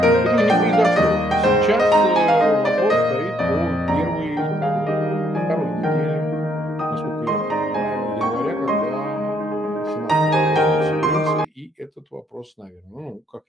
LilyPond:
\new Staff \with { instrumentName = "Grand piano" } { \time 3/4 \key ees \major \tempo 4 = 126 << { bes'16 c''16 ees''16 d''16 g''8 f''16 d''16 ees''8. g''16 | c''8. ees''16 bes''8 aes''16 f''16 ees''8 d''16 c''16 | ees''4 d''4 <d'' bes''>4 | <bes' g''>8 <aes' f''>8 <g' ees''>4 <d'' aes''>4 |
<bes' g''>4. r8 <g'' ees'''>4 | <ees'' c'''>8 <d'' bes''>8 <c'' aes''>4 <g'' des'''>4 | <ees'' c'''>4. r4. | <ees'' bes''>8 <c'' aes''>8 <bes' g''>4 c'''16 d'''16 c'''16 aes''16 | } \\ { bes,4 <f bes d'>4 <ees, g bes ees'>4 | aes,4 <aes c' ees'>4 <aes c' ees'>4 | <bes, bes bes'>4 f,4 bes,,4 | ees16 g16 ees'16 g16 ees16 ees'16 g16 ees'16 f16 aes16 d'16 aes16 |
ees16 bes16 ees'16 bes16 ees16 ees'16 bes16 ees'16 ees16 bes16 ees'16 bes16 | aes16 c'16 ees'16 c'16 aes16 ees'16 c'16 ees'16 bes16 des'16 g'16 des'16 | aes16 ees'16 aes'16 ees'16 aes16 aes'16 ees'16 aes'16 aes16 ees'16 aes'16 ees'16 | ees16 ees'16 g'16 ees'16 ees16 bes16 g'16 ees'16 ees16 ees'16 aes'16 ees'16 | } >> }